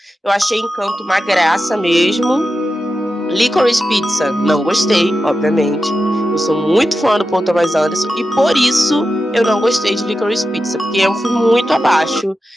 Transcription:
0, 0, Header, 1, 4, 480
1, 0, Start_track
1, 0, Key_signature, 5, "minor"
1, 0, Tempo, 451128
1, 449, Time_signature, 4, 2, 24, 8
1, 13012, End_track
2, 0, Start_track
2, 0, Title_t, "Synth bell"
2, 0, Program_c, 0, 98
2, 450, Note_on_c, 0, 87, 105
2, 901, Note_off_c, 0, 87, 0
2, 936, Note_on_c, 0, 85, 78
2, 1161, Note_off_c, 0, 85, 0
2, 1172, Note_on_c, 0, 87, 78
2, 1399, Note_off_c, 0, 87, 0
2, 1410, Note_on_c, 0, 88, 76
2, 1861, Note_off_c, 0, 88, 0
2, 2369, Note_on_c, 0, 87, 95
2, 2820, Note_off_c, 0, 87, 0
2, 3810, Note_on_c, 0, 85, 81
2, 4038, Note_off_c, 0, 85, 0
2, 4053, Note_on_c, 0, 83, 88
2, 4279, Note_off_c, 0, 83, 0
2, 4291, Note_on_c, 0, 87, 100
2, 4742, Note_off_c, 0, 87, 0
2, 4767, Note_on_c, 0, 85, 72
2, 4996, Note_off_c, 0, 85, 0
2, 5012, Note_on_c, 0, 87, 76
2, 5239, Note_off_c, 0, 87, 0
2, 5256, Note_on_c, 0, 88, 77
2, 5704, Note_off_c, 0, 88, 0
2, 6203, Note_on_c, 0, 85, 97
2, 6657, Note_off_c, 0, 85, 0
2, 8129, Note_on_c, 0, 87, 106
2, 8580, Note_off_c, 0, 87, 0
2, 8614, Note_on_c, 0, 85, 79
2, 8840, Note_off_c, 0, 85, 0
2, 8851, Note_on_c, 0, 87, 77
2, 9078, Note_off_c, 0, 87, 0
2, 9089, Note_on_c, 0, 88, 74
2, 9540, Note_off_c, 0, 88, 0
2, 10049, Note_on_c, 0, 87, 99
2, 10500, Note_off_c, 0, 87, 0
2, 11491, Note_on_c, 0, 85, 81
2, 11718, Note_off_c, 0, 85, 0
2, 11734, Note_on_c, 0, 83, 88
2, 11960, Note_off_c, 0, 83, 0
2, 11971, Note_on_c, 0, 87, 101
2, 12421, Note_off_c, 0, 87, 0
2, 12447, Note_on_c, 0, 85, 75
2, 12676, Note_off_c, 0, 85, 0
2, 12693, Note_on_c, 0, 87, 77
2, 12920, Note_off_c, 0, 87, 0
2, 12938, Note_on_c, 0, 88, 78
2, 13012, Note_off_c, 0, 88, 0
2, 13012, End_track
3, 0, Start_track
3, 0, Title_t, "Ambient pad"
3, 0, Program_c, 1, 92
3, 450, Note_on_c, 1, 56, 80
3, 450, Note_on_c, 1, 59, 69
3, 450, Note_on_c, 1, 63, 77
3, 450, Note_on_c, 1, 71, 91
3, 451, Note_on_c, 1, 66, 70
3, 4251, Note_off_c, 1, 63, 0
3, 4251, Note_off_c, 1, 71, 0
3, 4252, Note_off_c, 1, 59, 0
3, 4290, Note_on_c, 1, 61, 76
3, 4290, Note_on_c, 1, 64, 75
3, 4290, Note_on_c, 1, 70, 89
3, 8091, Note_off_c, 1, 61, 0
3, 8091, Note_off_c, 1, 64, 0
3, 8091, Note_off_c, 1, 70, 0
3, 8129, Note_on_c, 1, 63, 74
3, 8129, Note_on_c, 1, 71, 90
3, 8130, Note_on_c, 1, 59, 73
3, 11927, Note_off_c, 1, 56, 0
3, 11928, Note_off_c, 1, 66, 0
3, 11931, Note_off_c, 1, 59, 0
3, 11931, Note_off_c, 1, 63, 0
3, 11931, Note_off_c, 1, 71, 0
3, 11969, Note_on_c, 1, 56, 81
3, 11969, Note_on_c, 1, 61, 78
3, 11969, Note_on_c, 1, 64, 76
3, 11969, Note_on_c, 1, 66, 72
3, 11969, Note_on_c, 1, 70, 87
3, 13012, Note_off_c, 1, 56, 0
3, 13012, Note_off_c, 1, 61, 0
3, 13012, Note_off_c, 1, 64, 0
3, 13012, Note_off_c, 1, 66, 0
3, 13012, Note_off_c, 1, 70, 0
3, 13012, End_track
4, 0, Start_track
4, 0, Title_t, "Swell"
4, 0, Program_c, 2, 103
4, 11969, Note_on_c, 2, 60, 83
4, 13012, Note_off_c, 2, 60, 0
4, 13012, End_track
0, 0, End_of_file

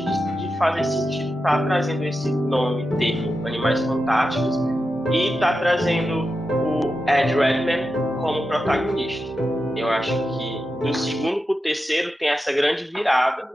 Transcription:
0, 0, Header, 1, 2, 480
1, 0, Start_track
1, 0, Key_signature, 0, "minor"
1, 0, Tempo, 714286
1, 46, Time_signature, 4, 2, 24, 8
1, 3407, Tempo, 721154
1, 7542, End_track
2, 0, Start_track
2, 0, Title_t, "Felt piano"
2, 0, Program_c, 0, 0
2, 0, Control_c, 0, 64, 127
2, 42, Note_on_c, 0, 79, 61
2, 47, Note_on_c, 0, 43, 39
2, 60, Control_c, 0, 64, 0
2, 156, Control_c, 0, 64, 127
2, 514, Note_off_c, 0, 43, 0
2, 522, Note_on_c, 0, 76, 62
2, 526, Note_off_c, 0, 79, 0
2, 532, Note_on_c, 0, 50, 33
2, 533, Note_on_c, 0, 59, 34
2, 537, Note_on_c, 0, 67, 35
2, 989, Note_off_c, 0, 50, 0
2, 989, Note_off_c, 0, 59, 0
2, 991, Note_off_c, 0, 67, 0
2, 1004, Note_on_c, 0, 74, 52
2, 1011, Note_off_c, 0, 76, 0
2, 1014, Note_on_c, 0, 50, 33
2, 1019, Note_on_c, 0, 59, 34
2, 1019, Note_on_c, 0, 67, 35
2, 1469, Note_off_c, 0, 50, 0
2, 1472, Note_off_c, 0, 59, 0
2, 1472, Note_off_c, 0, 67, 0
2, 1502, Note_on_c, 0, 50, 35
2, 1502, Note_on_c, 0, 59, 33
2, 1512, Note_on_c, 0, 67, 37
2, 1721, Note_on_c, 0, 71, 64
2, 1728, Note_off_c, 0, 74, 0
2, 1947, Note_off_c, 0, 50, 0
2, 1947, Note_off_c, 0, 59, 0
2, 1952, Note_off_c, 0, 67, 0
2, 1953, Note_on_c, 0, 69, 58
2, 1962, Note_on_c, 0, 33, 45
2, 1965, Note_off_c, 0, 71, 0
2, 1983, Control_c, 0, 64, 0
2, 2093, Control_c, 0, 64, 127
2, 2429, Note_off_c, 0, 33, 0
2, 2434, Note_on_c, 0, 72, 62
2, 2439, Note_off_c, 0, 69, 0
2, 2444, Note_on_c, 0, 48, 36
2, 2448, Note_on_c, 0, 60, 35
2, 2449, Note_on_c, 0, 64, 37
2, 2897, Note_off_c, 0, 48, 0
2, 2900, Note_off_c, 0, 60, 0
2, 2900, Note_off_c, 0, 64, 0
2, 2920, Note_off_c, 0, 72, 0
2, 2922, Note_on_c, 0, 74, 63
2, 2930, Note_on_c, 0, 48, 37
2, 2933, Note_on_c, 0, 64, 38
2, 2934, Note_on_c, 0, 60, 34
2, 3382, Note_off_c, 0, 48, 0
2, 3383, Note_off_c, 0, 64, 0
2, 3384, Note_off_c, 0, 60, 0
2, 3397, Note_on_c, 0, 72, 64
2, 3404, Note_on_c, 0, 48, 39
2, 3405, Note_off_c, 0, 74, 0
2, 3410, Note_on_c, 0, 60, 37
2, 3418, Note_on_c, 0, 64, 40
2, 3863, Note_off_c, 0, 48, 0
2, 3866, Note_off_c, 0, 60, 0
2, 3869, Note_off_c, 0, 64, 0
2, 3884, Note_on_c, 0, 69, 64
2, 3886, Note_off_c, 0, 72, 0
2, 3897, Note_on_c, 0, 33, 46
2, 3903, Control_c, 0, 64, 0
2, 4001, Control_c, 0, 64, 127
2, 4354, Note_on_c, 0, 72, 64
2, 4356, Note_off_c, 0, 33, 0
2, 4364, Note_off_c, 0, 69, 0
2, 4367, Note_on_c, 0, 48, 36
2, 4370, Note_on_c, 0, 60, 38
2, 4370, Note_on_c, 0, 64, 39
2, 4817, Note_off_c, 0, 48, 0
2, 4819, Note_off_c, 0, 60, 0
2, 4819, Note_off_c, 0, 64, 0
2, 4829, Note_on_c, 0, 74, 63
2, 4837, Note_off_c, 0, 72, 0
2, 4844, Note_on_c, 0, 48, 34
2, 4845, Note_on_c, 0, 60, 35
2, 4847, Note_on_c, 0, 64, 41
2, 5302, Note_off_c, 0, 48, 0
2, 5303, Note_off_c, 0, 60, 0
2, 5303, Note_off_c, 0, 64, 0
2, 5318, Note_on_c, 0, 72, 64
2, 5321, Note_off_c, 0, 74, 0
2, 5327, Note_on_c, 0, 48, 36
2, 5328, Note_on_c, 0, 60, 37
2, 5331, Note_on_c, 0, 64, 41
2, 5775, Note_off_c, 0, 48, 0
2, 5775, Note_off_c, 0, 60, 0
2, 5777, Note_off_c, 0, 64, 0
2, 5790, Note_on_c, 0, 67, 63
2, 5795, Note_on_c, 0, 36, 44
2, 5797, Note_off_c, 0, 72, 0
2, 5815, Control_c, 0, 64, 0
2, 5924, Control_c, 0, 64, 127
2, 6265, Note_off_c, 0, 36, 0
2, 6272, Note_on_c, 0, 71, 65
2, 6277, Note_off_c, 0, 67, 0
2, 6281, Note_on_c, 0, 48, 37
2, 6284, Note_on_c, 0, 60, 36
2, 6284, Note_on_c, 0, 64, 40
2, 6730, Note_off_c, 0, 48, 0
2, 6732, Note_off_c, 0, 60, 0
2, 6732, Note_off_c, 0, 64, 0
2, 6738, Note_on_c, 0, 72, 52
2, 6743, Note_on_c, 0, 48, 35
2, 6749, Note_on_c, 0, 60, 36
2, 6753, Note_off_c, 0, 71, 0
2, 6755, Note_on_c, 0, 64, 39
2, 7208, Note_off_c, 0, 48, 0
2, 7211, Note_off_c, 0, 60, 0
2, 7214, Note_off_c, 0, 64, 0
2, 7226, Note_on_c, 0, 69, 64
2, 7232, Note_off_c, 0, 72, 0
2, 7234, Note_on_c, 0, 48, 35
2, 7238, Note_on_c, 0, 64, 37
2, 7239, Note_on_c, 0, 60, 35
2, 7542, Note_off_c, 0, 48, 0
2, 7542, Note_off_c, 0, 60, 0
2, 7542, Note_off_c, 0, 64, 0
2, 7542, Note_off_c, 0, 69, 0
2, 7542, End_track
0, 0, End_of_file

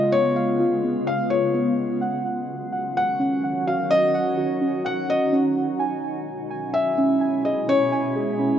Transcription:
0, 0, Header, 1, 4, 480
1, 0, Start_track
1, 0, Key_signature, -6, "minor"
1, 0, Tempo, 472441
1, 128, Time_signature, 4, 2, 24, 8
1, 8725, End_track
2, 0, Start_track
2, 0, Title_t, "Felt piano"
2, 0, Program_c, 0, 0
2, 0, Note_on_c, 0, 75, 84
2, 120, Note_off_c, 0, 75, 0
2, 125, Note_on_c, 0, 73, 97
2, 1046, Note_off_c, 0, 73, 0
2, 1089, Note_on_c, 0, 77, 77
2, 1316, Note_off_c, 0, 77, 0
2, 1323, Note_on_c, 0, 73, 82
2, 2004, Note_off_c, 0, 73, 0
2, 3018, Note_on_c, 0, 78, 81
2, 3692, Note_off_c, 0, 78, 0
2, 3734, Note_on_c, 0, 77, 74
2, 3959, Note_off_c, 0, 77, 0
2, 3968, Note_on_c, 0, 75, 107
2, 4887, Note_off_c, 0, 75, 0
2, 4935, Note_on_c, 0, 78, 92
2, 5160, Note_off_c, 0, 78, 0
2, 5179, Note_on_c, 0, 75, 92
2, 5402, Note_off_c, 0, 75, 0
2, 6844, Note_on_c, 0, 76, 82
2, 7525, Note_off_c, 0, 76, 0
2, 7568, Note_on_c, 0, 75, 70
2, 7796, Note_off_c, 0, 75, 0
2, 7812, Note_on_c, 0, 73, 99
2, 8725, Note_off_c, 0, 73, 0
2, 8725, End_track
3, 0, Start_track
3, 0, Title_t, "Synth keys"
3, 0, Program_c, 1, 88
3, 0, Note_on_c, 1, 59, 69
3, 0, Note_on_c, 1, 65, 69
3, 0, Note_on_c, 1, 77, 92
3, 119, Note_off_c, 1, 59, 0
3, 131, Note_on_c, 1, 59, 62
3, 355, Note_off_c, 1, 77, 0
3, 368, Note_on_c, 1, 77, 97
3, 593, Note_off_c, 1, 65, 0
3, 605, Note_on_c, 1, 65, 73
3, 840, Note_off_c, 1, 59, 0
3, 852, Note_on_c, 1, 59, 69
3, 1074, Note_off_c, 1, 77, 0
3, 1086, Note_on_c, 1, 77, 96
3, 1316, Note_off_c, 1, 65, 0
3, 1328, Note_on_c, 1, 65, 75
3, 1554, Note_off_c, 1, 59, 0
3, 1566, Note_on_c, 1, 59, 74
3, 2044, Note_on_c, 1, 78, 91
3, 2047, Note_off_c, 1, 59, 0
3, 2047, Note_off_c, 1, 77, 0
3, 2048, Note_off_c, 1, 65, 0
3, 2755, Note_off_c, 1, 78, 0
3, 2768, Note_on_c, 1, 78, 87
3, 3246, Note_on_c, 1, 61, 72
3, 3480, Note_off_c, 1, 78, 0
3, 3492, Note_on_c, 1, 78, 93
3, 3732, Note_on_c, 1, 66, 74
3, 3959, Note_off_c, 1, 61, 0
3, 3971, Note_on_c, 1, 61, 67
3, 4198, Note_off_c, 1, 78, 0
3, 4210, Note_on_c, 1, 78, 100
3, 4431, Note_off_c, 1, 66, 0
3, 4443, Note_on_c, 1, 66, 79
3, 4674, Note_off_c, 1, 61, 0
3, 4686, Note_on_c, 1, 61, 73
3, 4912, Note_off_c, 1, 78, 0
3, 4925, Note_on_c, 1, 78, 103
3, 5159, Note_off_c, 1, 66, 0
3, 5171, Note_on_c, 1, 66, 73
3, 5395, Note_off_c, 1, 61, 0
3, 5407, Note_on_c, 1, 61, 70
3, 5886, Note_off_c, 1, 78, 0
3, 5887, Note_off_c, 1, 61, 0
3, 5887, Note_on_c, 1, 80, 101
3, 5890, Note_off_c, 1, 66, 0
3, 6596, Note_off_c, 1, 80, 0
3, 6609, Note_on_c, 1, 80, 98
3, 7090, Note_on_c, 1, 61, 70
3, 7312, Note_off_c, 1, 80, 0
3, 7324, Note_on_c, 1, 80, 99
3, 7570, Note_on_c, 1, 68, 73
3, 7793, Note_off_c, 1, 61, 0
3, 7805, Note_on_c, 1, 61, 76
3, 8036, Note_off_c, 1, 80, 0
3, 8048, Note_on_c, 1, 80, 100
3, 8278, Note_off_c, 1, 68, 0
3, 8290, Note_on_c, 1, 68, 82
3, 8511, Note_off_c, 1, 61, 0
3, 8524, Note_on_c, 1, 61, 70
3, 8725, Note_off_c, 1, 61, 0
3, 8725, Note_off_c, 1, 68, 0
3, 8725, Note_off_c, 1, 80, 0
3, 8725, End_track
4, 0, Start_track
4, 0, Title_t, "Ambient pad"
4, 0, Program_c, 2, 92
4, 0, Note_on_c, 2, 49, 78
4, 0, Note_on_c, 2, 56, 70
4, 0, Note_on_c, 2, 59, 68
4, 0, Note_on_c, 2, 65, 84
4, 2007, Note_off_c, 2, 49, 0
4, 2010, Note_off_c, 2, 56, 0
4, 2010, Note_off_c, 2, 59, 0
4, 2010, Note_off_c, 2, 65, 0
4, 2046, Note_on_c, 2, 51, 81
4, 2046, Note_on_c, 2, 54, 67
4, 2046, Note_on_c, 2, 61, 72
4, 2047, Note_on_c, 2, 66, 84
4, 3948, Note_off_c, 2, 61, 0
4, 3970, Note_on_c, 2, 63, 70
4, 5848, Note_off_c, 2, 51, 0
4, 5849, Note_off_c, 2, 54, 0
4, 5849, Note_off_c, 2, 66, 0
4, 5870, Note_off_c, 2, 63, 0
4, 5888, Note_on_c, 2, 47, 77
4, 5888, Note_on_c, 2, 56, 71
4, 5888, Note_on_c, 2, 61, 70
4, 5888, Note_on_c, 2, 64, 89
4, 7789, Note_off_c, 2, 61, 0
4, 7807, Note_on_c, 2, 59, 70
4, 8725, Note_off_c, 2, 47, 0
4, 8725, Note_off_c, 2, 56, 0
4, 8725, Note_off_c, 2, 59, 0
4, 8725, Note_off_c, 2, 64, 0
4, 8725, End_track
0, 0, End_of_file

